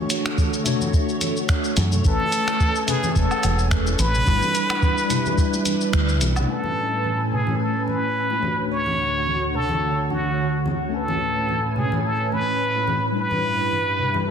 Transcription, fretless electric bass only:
1.77 F#2
2.05 A1
3.16 E1
3.44 E1
3.99 A1
4.27 G1
5.93 D2
6.21 B1

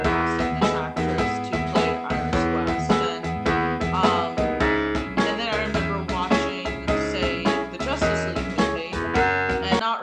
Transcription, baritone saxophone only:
0.04 E2
0.96 D#2
2.33 E2
3.46 E2
4.38 D#2
4.60 G#2
5.51 F#2
6.88 G#2
8.02 F#2
8.93 E2
9.15 F#2

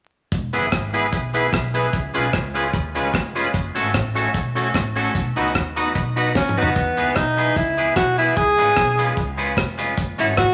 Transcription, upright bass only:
0.32 E1
0.53 F#1
0.72 G#1
1.13 B1
1.53 B1
1.93 C#2
2.15 B1
2.34 C#2
2.74 D#2
2.96 C#2
3.14 F1
3.54 F#1
3.76 G#1
3.94 A1
4.35 B1
4.75 A1
5.15 B1
5.37 C#2
5.55 D#2
5.95 B1
6.76 E2
6.98 C#2
7.16 B1
7.56 C#2
7.96 B1
8.37 C#2
8.59 A1
8.77 B1
9.17 C#2
9.57 F1
9.98 F#1
10.19 G#1
10.38 A1

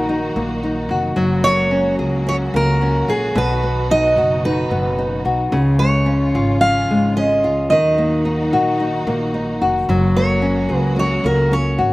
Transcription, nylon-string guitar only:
Already playing: D#3 A#3 F#4
0.09 D#4
0.36 A#3
0.63 D#4
0.91 F#4
1.16 F#3
1.44 A#3
1.71 C#4
1.99 G#4
2.27 C#4
2.54 A#3
2.81 C#4
3.09 G#4
3.35 B2
3.63 B3
3.91 D#4
4.18 F#4
4.45 D#4
4.71 B3
4.99 D#4
5.25 F#4
5.52 C#3
5.79 G#3
6.06 C#4
6.35 F4
6.62 C#4
6.91 G#3
7.17 C#4
7.44 F4
7.72 D#3
7.98 A#3
8.25 D#4
8.53 F#4
8.80 D#4
9.07 A#3
9.34 D#4
9.62 F#4
9.89 F#3
10.16 A#3
10.42 C#4
10.69 G#4
10.96 C#4
11.24 A#3
11.52 C#4
11.79 F#4

